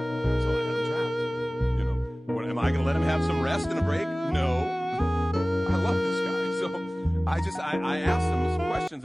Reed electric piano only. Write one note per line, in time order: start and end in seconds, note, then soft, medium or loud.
0.00 0.24 B2 medium
0.00 0.24 B3 medium
0.00 0.24 D#4 medium
0.00 0.12 A#4 medium
0.00 2.63 C#5 medium
0.24 1.11 B2 medium
0.24 1.11 B3 medium
0.24 1.11 D#4 medium
0.24 1.12 G#4 medium
2.28 2.50 B2 medium
2.28 2.50 B3 medium
2.28 2.50 D#4 medium
2.28 2.50 A#4 medium
2.61 2.83 E3 medium
2.61 2.84 B3 medium
2.61 2.84 C#4 medium
2.61 2.84 G#4 medium
2.95 3.82 E3 medium
2.95 3.83 B3 medium
2.95 3.83 C#4 medium
2.95 3.83 E4 medium
4.99 5.21 E3 medium
4.99 5.21 B3 medium
4.99 5.22 C#4 soft
4.99 5.22 A#4 medium
5.34 5.56 F#3 medium
5.34 5.56 C#4 medium
5.34 5.56 E4 medium
5.34 5.57 A#4 medium
5.68 6.55 F#3 medium
5.68 6.55 C#4 medium
5.68 6.55 E4 medium
5.68 6.56 A#4 medium
7.39 7.54 A#5 medium
7.55 8.02 F#5 medium
7.72 7.94 F#3 medium
7.72 7.94 C#4 medium
7.72 7.94 E4 medium
7.72 7.94 A#4 medium
8.06 8.88 E3 medium
8.06 8.88 D#4 medium
8.06 8.88 F#4 medium
8.06 8.88 G#4 medium
8.06 8.88 A#4 medium